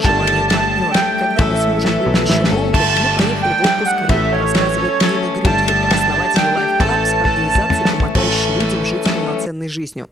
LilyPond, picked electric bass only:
\new Staff \with { instrumentName = "Picked electric bass" } { \clef bass \time 3/4 \key a \mixolydian \tempo 4 = 133 g,,2 r4 | a,,4. b,,8 a,,8 g,,8 | g,,2 r4 | a,,2 r4 |
g,,2 r4 | a,,2 r4 | \key a \major a,,2 r4 | }